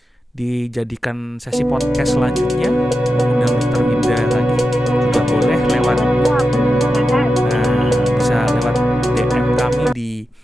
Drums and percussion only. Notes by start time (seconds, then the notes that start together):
1.53 closed hi-hat
1.81 closed hi-hat
1.95 closed hi-hat
2.08 closed hi-hat
2.36 closed hi-hat
2.50 closed hi-hat
2.64 closed hi-hat
2.92 closed hi-hat
3.06 closed hi-hat
3.20 closed hi-hat
3.47 closed hi-hat
3.61 closed hi-hat
3.75 closed hi-hat
4.03 closed hi-hat
4.17 closed hi-hat
4.31 closed hi-hat
4.59 closed hi-hat
4.73 closed hi-hat
4.86 closed hi-hat
5.14 closed hi-hat
5.28 closed hi-hat
5.42 closed hi-hat
5.70 closed hi-hat
5.84 closed hi-hat
5.98 closed hi-hat
6.25 closed hi-hat
6.39 closed hi-hat
6.53 closed hi-hat
6.81 closed hi-hat
6.95 closed hi-hat
7.09 closed hi-hat
7.36 closed hi-hat
7.51 closed hi-hat
7.64 closed hi-hat
7.92 closed hi-hat
8.06 closed hi-hat
8.20 closed hi-hat
8.48 closed hi-hat
8.62 closed hi-hat
8.76 closed hi-hat
9.03 closed hi-hat
9.17 closed hi-hat
9.31 closed hi-hat
9.59 closed hi-hat
9.72 closed hi-hat
9.87 closed hi-hat